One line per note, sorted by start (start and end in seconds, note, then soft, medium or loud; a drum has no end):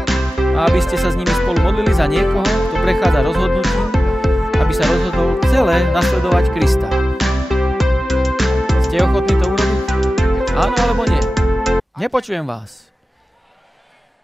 0.08 0.29 C2 loud
0.08 0.33 C4 loud
0.08 0.33 E4 medium
0.08 0.33 G4 medium
0.08 0.33 C5 loud
0.08 snare loud
0.38 0.58 C2 loud
0.38 0.63 C4 medium
0.38 0.63 E4 medium
0.38 0.63 G4 medium
0.38 0.69 G4 loud
0.38 0.63 C5 medium
0.67 0.88 F1 loud
0.67 0.93 C4 loud
0.67 0.93 F4 medium
0.67 0.93 A4 medium
0.67 0.96 C5 loud
0.67 0.93 C5 loud
0.67 kick loud
0.97 1.18 F1 loud
0.97 1.22 C4 medium
0.97 1.22 F4 medium
0.97 1.22 A4 medium
0.97 1.10 C5 loud
0.97 1.22 C5 medium
1.27 1.48 F1 loud
1.27 1.52 C4 medium
1.27 1.52 F4 medium
1.27 1.52 A4 medium
1.27 1.58 B4 loud
1.27 1.52 D5 medium
1.27 snare loud
1.56 1.77 F1 medium
1.56 1.82 C4 medium
1.56 1.82 F4 medium
1.56 1.82 A4 medium
1.56 1.88 A4 loud
1.56 1.82 C5 medium
1.56 kick medium
1.86 2.07 F1 loud
1.86 2.12 C4 medium
1.86 2.12 F4 medium
1.86 2.47 G4 loud
1.86 2.12 A4 medium
1.86 2.12 C5 medium
1.86 kick medium
2.16 2.37 F1 medium
2.16 2.41 C4 medium
2.16 2.41 F4 medium
2.16 2.41 A4 medium
2.16 2.41 D5 loud
2.45 2.66 F1 loud
2.45 2.71 C4 medium
2.45 2.71 F4 medium
2.45 2.71 A4 medium
2.45 2.75 A4 loud
2.45 2.71 C5 loud
2.45 snare loud
2.75 2.96 F1 loud
2.75 3.01 C4 medium
2.75 3.01 F4 medium
2.75 3.03 A4 loud
2.75 3.01 A4 medium
2.75 3.01 C5 medium
3.05 3.26 F1 loud
3.05 3.30 C4 loud
3.05 3.30 F4 medium
3.05 3.36 A4 loud
3.05 3.30 A4 medium
3.05 3.30 B4 loud
3.05 kick loud
3.34 3.56 F1 loud
3.34 3.60 C4 medium
3.34 3.60 F4 medium
3.34 3.60 A4 medium
3.34 3.60 C5 medium
3.34 3.66 C5 loud
3.64 3.85 F1 loud
3.64 3.90 C4 medium
3.64 3.90 F4 medium
3.64 3.90 A4 medium
3.64 3.94 B4 loud
3.64 3.90 C5 medium
3.64 snare loud
3.94 4.15 F1 loud
3.94 4.19 C4 medium
3.94 4.19 F4 medium
3.94 4.19 A4 medium
3.94 5.14 A4 loud
3.94 4.19 C5 medium
3.94 kick medium
4.24 4.45 F1 loud
4.24 4.49 C4 medium
4.24 4.49 F4 medium
4.24 4.49 A4 medium
4.24 4.49 C5 medium
4.24 kick medium
4.53 4.74 F1 loud
4.53 4.79 C4 medium
4.53 4.79 F4 medium
4.53 4.79 A4 medium
4.53 4.79 B4 loud
4.53 kick medium
4.83 5.04 F1 loud
4.83 5.09 C4 loud
4.83 5.09 F4 loud
4.83 5.09 A4 loud
4.83 5.09 C5 loud
4.83 snare loud
5.13 5.34 F1 loud
5.13 5.38 C4 medium
5.13 5.38 F4 medium
5.13 5.44 G4 medium
5.13 5.38 A4 medium
5.13 5.38 C5 medium
5.43 5.63 C2 loud
5.43 5.68 C4 medium
5.43 5.68 E4 medium
5.43 5.68 G4 medium
5.43 5.68 C5 loud
5.43 5.72 C5 loud
5.43 kick loud
5.72 5.93 C2 medium
5.72 5.98 C4 medium
5.72 5.98 E4 medium
5.72 5.98 G4 medium
5.72 6.12 C5 loud
5.72 5.98 C5 medium
6.02 6.23 C2 loud
6.02 6.27 C4 medium
6.02 6.27 E4 medium
6.02 6.27 G4 medium
6.02 6.27 C5 medium
6.02 snare loud
6.12 6.33 B4 loud
6.32 6.52 C2 medium
6.32 6.57 C4 medium
6.32 6.57 E4 medium
6.32 6.57 G4 medium
6.32 6.63 A4 medium
6.32 6.57 C5 medium
6.32 kick medium
6.61 6.82 C2 loud
6.61 6.87 C4 medium
6.61 6.87 E4 medium
6.61 7.21 G4 medium
6.61 6.87 G4 medium
6.61 6.87 C5 medium
6.61 kick medium
6.91 7.12 C2 loud
6.91 7.17 C4 medium
6.91 7.17 E4 medium
6.91 7.17 G4 medium
6.91 7.17 C5 loud
7.21 7.42 C2 loud
7.21 7.46 C4 loud
7.21 7.46 E4 medium
7.21 7.46 G4 medium
7.21 7.46 D5 loud
7.21 snare loud
7.50 7.71 C2 loud
7.50 7.76 C4 medium
7.50 7.76 E4 medium
7.50 7.82 G4 loud
7.50 7.76 G4 medium
7.50 7.76 C5 medium
7.80 8.01 C2 loud
7.80 8.06 C4 loud
7.80 8.06 E4 medium
7.80 8.06 G4 medium
7.80 8.09 C5 loud
7.80 8.06 C5 loud
7.80 kick loud
7.80 closed hi-hat medium
8.10 8.31 C2 loud
8.10 8.35 C4 medium
8.10 8.35 E4 medium
8.10 8.35 G4 medium
8.10 8.35 B4 medium
8.10 8.41 C5 loud
8.10 closed hi-hat medium
8.25 closed hi-hat soft
8.40 8.60 C2 loud
8.40 8.65 C4 medium
8.40 8.65 E4 medium
8.40 8.65 G4 medium
8.40 8.98 A4 loud
8.40 8.65 C5 medium
8.40 snare loud
8.40 closed hi-hat medium
8.69 8.90 C2 medium
8.69 8.95 C4 medium
8.69 8.95 E4 medium
8.69 8.95 G4 medium
8.69 8.95 C5 medium
8.69 kick medium
8.69 closed hi-hat medium
8.84 closed hi-hat medium
8.99 9.20 C2 loud
8.99 9.24 C4 medium
8.99 9.24 E4 medium
8.99 9.84 G4 loud
8.99 9.24 G4 medium
8.99 9.24 C5 medium
8.99 kick medium
8.99 closed hi-hat medium
9.28 9.50 C2 loud
9.28 9.54 C4 medium
9.28 9.54 E4 medium
9.28 9.54 G4 medium
9.28 9.54 A4 loud
9.28 kick medium
9.28 closed hi-hat medium
9.44 closed hi-hat soft
9.58 9.79 C2 loud
9.58 9.84 C4 loud
9.58 9.84 E4 medium
9.58 9.84 G4 medium
9.58 9.84 C5 loud
9.58 snare loud
9.58 closed hi-hat medium
9.88 10.09 C2 loud
9.88 10.14 C4 medium
9.88 10.14 E4 medium
9.88 10.19 G4 loud
9.88 10.14 G4 medium
9.88 10.14 B4 medium
9.88 closed hi-hat medium
10.03 closed hi-hat medium
10.17 10.39 F1 loud
10.17 10.43 C4 medium
10.17 10.43 F4 medium
10.17 10.40 A4 loud
10.17 10.43 A4 medium
10.17 10.43 C5 loud
10.17 kick loud
10.17 closed hi-hat medium
10.40 10.49 C5 medium
10.47 10.68 F1 medium
10.47 10.73 C4 medium
10.47 10.73 F4 medium
10.47 10.73 A4 medium
10.47 11.08 B4 loud
10.47 10.73 C5 medium
10.47 closed hi-hat medium
10.62 closed hi-hat soft
10.77 10.98 F1 loud
10.77 11.03 C4 medium
10.77 11.03 F4 medium
10.77 11.03 A4 medium
10.77 11.03 C5 medium
10.77 snare loud
10.77 closed hi-hat medium
11.06 11.28 F1 medium
11.06 11.32 C4 medium
11.06 11.32 F4 medium
11.06 11.35 A4 loud
11.06 11.32 A4 medium
11.06 11.32 C5 medium
11.06 kick medium
11.06 closed hi-hat medium
11.22 closed hi-hat medium
11.36 11.58 F1 loud
11.36 11.62 C4 medium
11.36 11.62 F4 medium
11.36 11.80 A4 loud
11.36 11.62 A4 medium
11.36 11.62 C5 medium
11.36 kick medium
11.36 closed hi-hat medium
11.66 11.80 F1 loud
11.66 11.80 C4 medium
11.66 11.80 F4 medium
11.66 11.80 A4 medium
11.66 11.80 C5 loud
11.66 closed hi-hat medium